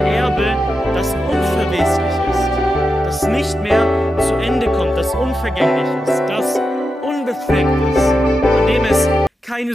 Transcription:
Already playing: D2 D3 G3 A3 C4 F#4 A4 C5 D5 A5
0.37 C2 C4 G4 A4 C5
0.67 C4 E4 G4 A4 D5
0.83 A1 G3 C4 E4 G4 A4 C5
1.15 D2
1.30 D#2 G3 A3 C4 F#4 A4 D5
1.78 E2 E3 B3 D4 G4 E5 F#5
2.27 B1 D4 F#4 G4 F#5
2.57 D4 F#4 G4 F#5
2.75 D2 D4 G4 A4 F#5
3.22 D#2 D4 F#4 G4 E5
3.70 E2 E3 C#4 G4 A4 C#5 E5 G5 A5
4.17 B1 C#4 G4 A4 E5
4.48 C#4 G4 A4 F#5
4.66 C#2 C#4 G4 A4 C#5
5.13 C#2 G5 B5
5.44 F#5 A5
5.60 D3 C4 D4 F#4 B4 E5 F#5 B5
6.07 C4 F#4 B4 E5
6.38 C4 F#4 B4 D5
6.55 C4 F#4 B4 F#5
7.03 F#5 A5
7.33 D5 F#5
7.49 D2 D3 C4 D4 G4 A4 D5 A5 D6
7.78 C4 A4
7.96 C2 C4 D4 G4 A4 D5
8.25 A4
8.42 A1 C4 D4 G4 A4 B4
8.72 A4
8.89 D#2 C4 D4 G4 A4 D5

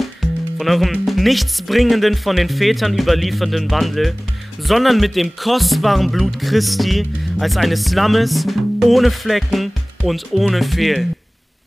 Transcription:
0.00 snare
0.12 ride
0.23 E3, kick, hi-hat pedal
0.36 snare, ride
0.47 ride
0.60 ride
0.68 F3, snare, hi-hat pedal
0.83 kick, ride
0.93 G3, snare, ride
1.07 snare, ride
1.18 kick, hi-hat pedal
1.31 ride
1.41 kick, ride
1.55 ride
1.65 hi-hat pedal
1.79 kick, snare, ride
1.89 snare, ride
2.02 ride
2.13 kick, snare, hi-hat pedal
2.26 snare, ride
2.37 kick, ride
2.50 C#3, ride
2.61 C3, snare, hi-hat pedal
2.74 A#2, ride
2.85 G#2, ride
2.98 C2, snare, ride
3.09 D#2, kick, hi-hat pedal
3.21 G2, ride
3.31 G#2, ride
3.46 ride
3.56 hi-hat pedal
3.70 kick, snare, ride
3.80 snare, ride
3.93 ride
4.04 kick, snare, hi-hat pedal
4.18 snare, ride
4.28 kick, ride
4.41 ride
4.52 snare, hi-hat pedal
4.65 kick, ride
4.76 snare, ride
4.89 snare, ride
5.00 kick, hi-hat pedal
5.13 ride
5.24 ride
5.37 ride
5.47 hi-hat pedal
5.60 F3, kick, ride
5.71 D#3, snare, ride
5.84 C#3, ride
5.95 C3, kick, snare, hi-hat pedal
6.08 A#2, snare, ride
6.19 C3, kick, ride
6.27 A#2
6.33 C3, ride
6.42 C#3, snare, hi-hat pedal
6.56 G#2, ride
6.66 G2, snare, ride
6.79 G#2, snare, ride
6.91 F2, kick, hi-hat pedal
7.02 D2, ride
7.14 D#2, ride
7.26 F2, ride
7.36 G2, hi-hat pedal
7.51 G#2, kick, snare, ride
7.61 G2, snare, ride
7.73 G#2, ride
7.86 F2, kick, snare, hi-hat pedal
7.96 G2
8.00 snare, ride
8.07 G#2
8.12 snare
8.20 C3
8.31 D#3, hi-hat pedal
8.35 snare
8.45 G3, snare
8.55 G#3, mid tom
8.82 floor tom, hi-hat pedal
8.95 snare
9.05 kick, crash
9.29 hi-hat pedal, ride
9.42 kick, snare, ride
9.52 snare, ride
9.76 kick, snare, hi-hat pedal, ride
9.89 ride
10.00 kick, ride
10.25 snare, hi-hat pedal, ride
10.37 A2, ride
10.48 A#2, snare, ride
10.61 C#3, snare
10.72 F3, kick, hi-hat pedal, ride
10.79 G#3
10.85 G3, ride
10.95 F3, ride
11.09 E3

